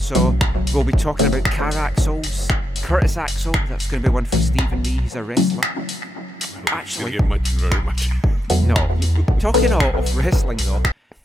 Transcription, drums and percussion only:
0.15 open hi-hat
0.41 finger snap, kick
0.67 open hi-hat
0.93 kick
1.19 open hi-hat
1.32 open hi-hat
1.45 finger snap, kick
1.71 open hi-hat
1.98 kick
2.24 open hi-hat
2.50 finger snap, kick
2.76 open hi-hat
3.02 kick
3.28 open hi-hat
3.41 open hi-hat
3.54 finger snap, kick
3.80 open hi-hat
4.06 kick
4.32 open hi-hat
4.58 finger snap, kick
4.85 open hi-hat
5.37 open hi-hat
5.50 open hi-hat
5.63 finger snap
5.89 open hi-hat
6.41 open hi-hat
6.67 finger snap
6.93 open hi-hat
7.19 kick
7.45 open hi-hat
7.59 open hi-hat
7.72 finger snap, kick
7.98 open hi-hat
8.24 kick
8.50 open hi-hat
8.76 finger snap, kick
9.02 open hi-hat
9.28 kick
9.54 open hi-hat
9.68 open hi-hat
9.80 finger snap, kick
10.06 open hi-hat
10.32 kick
10.59 open hi-hat
10.85 finger snap, kick

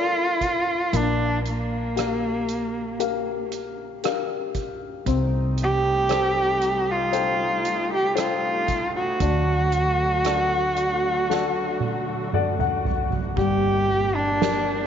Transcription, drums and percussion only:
0.41 kick, closed hi-hat
0.93 kick, closed hi-hat
1.46 closed hi-hat
1.97 cross-stick, closed hi-hat
2.49 closed hi-hat
3.00 closed hi-hat
3.52 closed hi-hat
4.04 cross-stick, closed hi-hat
4.55 kick, closed hi-hat
5.06 kick, closed hi-hat
5.58 closed hi-hat
6.09 cross-stick, closed hi-hat
6.62 closed hi-hat
7.13 closed hi-hat
7.65 closed hi-hat
8.17 cross-stick, closed hi-hat
8.68 kick, closed hi-hat
9.20 kick, closed hi-hat
9.72 closed hi-hat
10.25 cross-stick, closed hi-hat
10.77 closed hi-hat
11.30 snare
11.80 high tom
12.33 mid tom
12.59 mid tom
12.85 floor tom
13.11 floor tom
13.36 kick, ride
13.89 ride
14.40 snare, ride

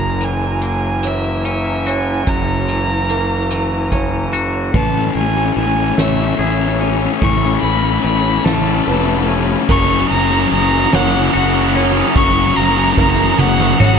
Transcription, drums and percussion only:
0.21 closed hi-hat
0.62 closed hi-hat
1.03 closed hi-hat
1.45 closed hi-hat
1.86 closed hi-hat
2.27 kick, closed hi-hat
2.68 closed hi-hat
3.09 closed hi-hat
3.51 closed hi-hat
3.92 kick, closed hi-hat
4.33 closed hi-hat
4.74 kick, ride
5.15 ride
5.57 ride
5.98 snare, ride
6.40 ride
6.81 ride
7.22 kick, ride
7.63 ride
8.04 ride
8.46 snare, ride
8.87 ride
9.28 ride
9.68 kick, crash
10.10 ride
10.52 ride
10.93 snare, ride
11.35 ride
11.75 ride
12.16 kick
12.98 kick
13.38 high tom
13.59 snare
13.80 mid tom

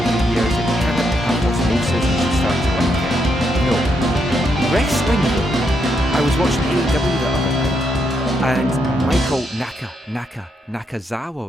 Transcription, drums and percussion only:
0.06 snare
0.19 kick, ride
0.36 snare
0.43 kick
0.51 kick, ride
0.68 snare
0.81 kick, ride
0.98 snare
1.12 kick, ride
1.29 snare
1.42 kick, ride
1.59 snare
1.65 kick
1.73 kick, snare
1.88 floor tom
2.02 kick, ride, crash
2.18 snare
2.33 kick, ride
2.50 snare
2.64 kick, ride
2.81 snare
2.87 kick
2.94 kick, ride
3.11 snare
3.24 kick, ride
3.41 snare
3.55 kick, ride
3.72 snare
3.85 kick, ride
4.02 snare
4.08 kick
4.16 kick, ride
4.32 snare
4.45 kick, ride
4.62 snare
4.76 kick, ride
4.92 snare
5.07 kick, ride
5.23 snare
5.29 kick
5.37 kick, ride
5.54 snare
5.68 kick, ride
5.84 snare
5.97 kick, ride
6.14 snare
6.28 kick, ride
6.45 snare
6.51 kick
6.59 kick, snare
6.76 snare
6.89 kick, crash
7.04 kick, crash
7.19 crash
7.34 kick, crash
7.50 crash
7.64 kick, crash
7.81 crash
7.95 kick, crash
8.10 crash
8.26 snare
8.40 high tom
8.55 high tom
8.69 mid tom
8.85 mid tom
9.00 floor tom
9.12 kick, snare, crash

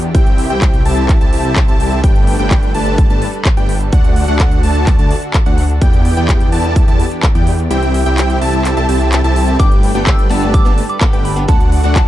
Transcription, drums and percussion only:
0.03 closed hi-hat
0.15 kick, closed hi-hat
0.26 closed hi-hat
0.38 open hi-hat
0.62 kick, clap, closed hi-hat
0.74 closed hi-hat
0.85 open hi-hat
0.97 closed hi-hat
1.09 kick, clap, closed hi-hat
1.21 closed hi-hat
1.33 open hi-hat
1.45 closed hi-hat
1.56 kick, clap, closed hi-hat
1.68 closed hi-hat
1.80 open hi-hat
1.92 closed hi-hat
2.04 kick, closed hi-hat
2.16 closed hi-hat
2.27 open hi-hat
2.39 closed hi-hat
2.51 kick, clap, closed hi-hat
2.63 closed hi-hat
2.74 open hi-hat
2.86 closed hi-hat
2.98 kick, closed hi-hat
3.10 closed hi-hat
3.22 open hi-hat
3.33 closed hi-hat
3.45 kick, clap, closed hi-hat
3.57 closed hi-hat
3.69 open hi-hat
3.81 closed hi-hat
3.92 kick, closed hi-hat
4.04 closed hi-hat
4.16 open hi-hat
4.28 closed hi-hat
4.39 kick, clap, closed hi-hat
4.51 closed hi-hat
4.63 open hi-hat
4.75 closed hi-hat
4.87 kick, clap, closed hi-hat
4.99 closed hi-hat
5.11 open hi-hat
5.22 closed hi-hat
5.34 kick, clap, closed hi-hat
5.46 closed hi-hat
5.58 open hi-hat
5.70 closed hi-hat
5.82 kick, closed hi-hat
5.93 closed hi-hat
6.05 open hi-hat
6.17 closed hi-hat
6.28 kick, clap, closed hi-hat
6.40 closed hi-hat
6.52 open hi-hat
6.64 closed hi-hat
6.76 kick, closed hi-hat
6.88 closed hi-hat
7.00 open hi-hat
7.11 closed hi-hat
7.23 kick, clap, closed hi-hat
7.35 closed hi-hat
7.47 open hi-hat
7.59 closed hi-hat
7.71 closed hi-hat
7.83 closed hi-hat
7.94 open hi-hat
8.06 closed hi-hat
8.18 clap, closed hi-hat
8.30 closed hi-hat
8.42 open hi-hat
8.65 clap, closed hi-hat
8.77 closed hi-hat
8.89 open hi-hat
9.01 closed hi-hat
9.12 clap, closed hi-hat
9.24 closed hi-hat
9.36 open hi-hat
9.48 closed hi-hat
9.60 kick, closed hi-hat
9.72 closed hi-hat
9.83 open hi-hat
10.07 kick, clap, closed hi-hat
10.19 closed hi-hat
10.31 open hi-hat
10.42 closed hi-hat
10.54 kick, closed hi-hat
10.66 closed hi-hat
10.78 open hi-hat
10.90 closed hi-hat
11.01 kick, clap, closed hi-hat
11.13 closed hi-hat
11.25 open hi-hat
11.37 closed hi-hat
11.49 kick, closed hi-hat
11.60 closed hi-hat
11.72 open hi-hat
11.84 closed hi-hat
11.96 kick, clap, closed hi-hat

